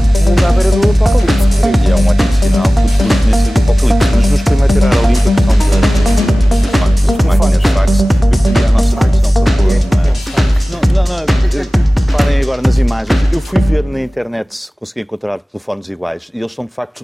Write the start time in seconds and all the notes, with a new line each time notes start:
0.04 G1, closed hi-hat
0.15 G1 G3, open hi-hat, shaker
0.27 G1 G3, closed hi-hat
0.38 kick, snare, closed hi-hat, ride, shaker
0.50 G1 A#3, closed hi-hat
0.60 G1, open hi-hat, shaker
0.72 G3, closed hi-hat
0.82 G3, kick, closed hi-hat, ride, shaker
0.95 G1, closed hi-hat
1.06 G1 A#3, kick, open hi-hat, shaker
1.18 snare, closed hi-hat
1.28 G3, kick, snare, closed hi-hat, ride, shaker
1.41 G1 G3, closed hi-hat
1.51 G1, open hi-hat, shaker
1.63 A#3, closed hi-hat
1.74 kick, closed hi-hat, ride, shaker
1.86 G1 G3, closed hi-hat
1.97 G1 G3, open hi-hat, shaker
2.09 G1, closed hi-hat
2.19 A#3, kick, snare, closed hi-hat, ride, shaker
2.31 G1, snare, closed hi-hat
2.42 G1 G3, open hi-hat, shaker
2.53 G3, closed hi-hat
2.65 kick, closed hi-hat, ride, shaker
2.77 G1 A#3, snare, closed hi-hat
2.88 G1, open hi-hat
3.00 G3, snare, closed hi-hat
3.10 G3, kick, snare, closed hi-hat, ride, shaker
3.22 G1, closed hi-hat
3.33 G1 A#3, open hi-hat, shaker
3.44 closed hi-hat
3.56 G3, kick, closed hi-hat, ride, shaker
3.68 G1 G3, closed hi-hat
3.78 G1, open hi-hat, shaker
3.90 G1 A#3, closed hi-hat
4.01 kick, snare, closed hi-hat, ride, shaker
4.13 G1 G3, closed hi-hat
4.24 G1 G3, open hi-hat, shaker
4.36 closed hi-hat
4.46 A#3, kick, closed hi-hat, ride, shaker
4.59 G1, closed hi-hat
4.69 G1 G3, kick, open hi-hat, shaker
4.81 G3, snare, closed hi-hat
4.92 kick, snare, closed hi-hat, ride, shaker
5.04 G1 A#3, closed hi-hat
5.14 G1, snare, open hi-hat, shaker
5.27 G3, closed hi-hat
5.38 G3, kick, closed hi-hat, ride, shaker
5.50 G1, snare, closed hi-hat, shaker
5.60 G1 D#4, snare, open hi-hat, shaker
5.71 G1 G3, snare, closed hi-hat, shaker
5.83 G#3, kick, snare, closed hi-hat, ride, shaker
5.94 G1 G3, snare, closed hi-hat, shaker
6.06 G1 A#3, snare, open hi-hat, shaker
6.17 G#3, snare, closed hi-hat, shaker
6.28 G3, kick, closed hi-hat, shaker
6.41 G1, snare, closed hi-hat
6.51 G1 A#3, open hi-hat
6.63 snare, closed hi-hat
6.73 G3, kick, snare, closed hi-hat, shaker
6.86 G1 G3, closed hi-hat
6.97 G1, open hi-hat, shaker
7.09 A#3, closed hi-hat
7.19 kick, closed hi-hat, shaker
7.31 G1 G3, closed hi-hat
7.42 G1 G3, open hi-hat, shaker
7.54 G1, closed hi-hat
7.64 A#3, kick, snare, closed hi-hat, shaker
7.77 G1, closed hi-hat
7.87 G1 G3, open hi-hat, shaker
8.00 G3, closed hi-hat
8.10 kick, closed hi-hat, shaker
8.22 G1 A#3, closed hi-hat
8.33 G1, kick, open hi-hat, shaker
8.45 G3, snare, closed hi-hat
8.56 G3, kick, snare, closed hi-hat, shaker
8.68 G1, closed hi-hat
8.78 G1 A#3, open hi-hat, shaker
8.90 closed hi-hat
9.01 G3, kick, closed hi-hat, shaker
9.13 G1 G3, closed hi-hat
9.24 G1, open hi-hat, shaker
9.36 G1 A#3, closed hi-hat
9.47 kick, snare, closed hi-hat, shaker
9.59 G1 G3, snare, closed hi-hat
9.69 G1 G3, open hi-hat, shaker
9.81 closed hi-hat
9.92 kick, closed hi-hat, shaker
10.04 snare, closed hi-hat
10.15 open hi-hat
10.27 snare, closed hi-hat
10.37 kick, snare, closed hi-hat, shaker
10.49 closed hi-hat
10.60 open hi-hat, shaker
10.72 closed hi-hat
10.83 kick, closed hi-hat, shaker
10.95 closed hi-hat
11.06 open hi-hat, shaker
11.18 closed hi-hat
11.28 kick, snare, closed hi-hat, shaker
11.40 closed hi-hat
11.51 open hi-hat, shaker
11.63 closed hi-hat
11.74 kick, closed hi-hat, shaker
11.86 closed hi-hat
11.97 kick, open hi-hat, shaker
12.09 snare, closed hi-hat
12.19 kick, snare, closed hi-hat, shaker
12.31 closed hi-hat
12.42 open hi-hat, shaker
12.54 closed hi-hat
12.64 kick, closed hi-hat, shaker
12.76 closed hi-hat
12.88 open hi-hat, shaker
13.00 closed hi-hat
13.10 kick, snare, closed hi-hat, shaker
13.22 snare, closed hi-hat
13.33 open hi-hat, shaker
13.45 closed hi-hat
13.56 G3, kick